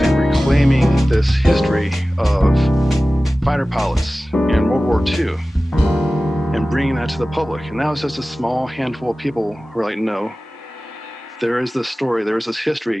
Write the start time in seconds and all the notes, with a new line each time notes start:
Already playing: D#4
0.03 C#2 F3 G3 A#3 C#4, snare, hi-hat pedal
0.34 E3 A#3 C#4, kick, ride
0.49 C2, brush sweep
0.81 E3 G3 A#3 C#4, snare
0.97 snare, hi-hat pedal
1.13 floor tom
1.28 floor tom
1.45 F2 D#3 G3 G#3 C4, brush sweep, kick, crash
1.93 snare, hi-hat pedal
2.24 C#2, snare
2.40 C2 E3 G3 A#3 D4, brush sweep, kick
2.91 snare, hi-hat pedal
3.25 snare
3.42 A#1, brush sweep, kick
3.78 snare
3.95 D2, snare, hi-hat pedal
4.33 F#3 G#3 B3 D4
4.52 E2, brush sweep, kick
4.92 kick
5.13 snare, hi-hat pedal
5.55 E2
5.72 D#2
5.77 D#2 D3, kick, crash
5.81 G3 F4
6.23 cymbal swell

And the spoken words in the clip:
and reclaiming this history of fighter pilots in World War II and bringing that to the public. And that was just a small handful of people who were like, no, there is this story, there is this history